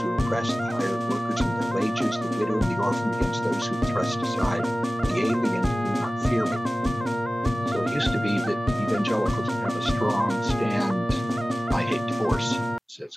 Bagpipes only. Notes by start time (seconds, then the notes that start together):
Already playing: A#2 A#3
0.00 C5
0.19 D5
0.49 D#5
0.60 F5
0.68 D#5 G5
0.79 D5
1.37 A#4 F5
1.71 C5
1.82 D5
1.98 D#5 F5
2.12 D#5 F5
2.21 D5
2.42 C5
2.50 D5
2.54 C5
2.62 A#4
3.62 D5
3.82 D#5
4.12 D5
4.23 C5
4.39 F5
4.43 D5
4.59 F5
4.64 A#4
4.84 D5
4.99 D5 F5
5.11 D#5
5.17 D5
5.30 F5
5.34 C5
5.44 A#4
5.64 G#4
6.04 D5
6.25 D#5
6.52 D5 F5
6.65 C5
6.86 D5
7.01 C5
7.06 A#4
7.26 C5
7.45 D5
7.72 F5
7.76 D#5
7.86 F5
8.03 F5 G5
8.44 D5 G5
8.67 D#5
8.95 D5 F5
9.08 C5
9.28 D5
9.49 A#4
9.65 D5 F5
9.86 D5 F5
10.20 C5
10.30 A#4
10.51 G#4
10.91 D5
11.38 D#5 F5
11.51 D5
11.68 F5
11.72 C5
11.92 D5
12.25 C5
12.33 A#4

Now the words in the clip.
who oppress the hired workers and their wages, the widow and the orphan, against those who thrust aside the alien to do not fear me. So it used to be that evangelicals would have a strong stand I hate divorce, says